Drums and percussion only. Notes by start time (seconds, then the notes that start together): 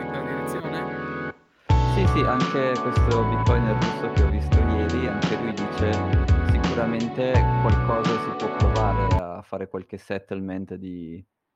1.70 kick, closed hi-hat, crash
2.05 kick, closed hi-hat
2.40 snare, clap, closed hi-hat
2.75 closed hi-hat
2.95 kick, closed hi-hat
3.11 closed hi-hat
3.46 kick, closed hi-hat
3.82 snare, clap, closed hi-hat
4.17 kick, closed hi-hat
4.52 kick, closed hi-hat
4.90 closed hi-hat
5.22 snare, clap, closed hi-hat
5.57 closed hi-hat
5.78 closed hi-hat
5.93 closed hi-hat
6.13 kick
6.28 kick, closed hi-hat
6.49 kick
6.64 snare, clap, closed hi-hat
7.00 closed hi-hat
7.35 kick, closed hi-hat
7.69 kick, closed hi-hat
8.04 snare, clap, closed hi-hat
8.40 closed hi-hat
8.60 kick, closed hi-hat
8.76 closed hi-hat
9.11 kick, closed hi-hat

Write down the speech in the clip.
in quella direzione? Sì, sì, anche questo bitcoiner russo che ho visto ieri, anche lui dice sicuramente qualcosa si può provare a fare qualche settlement di,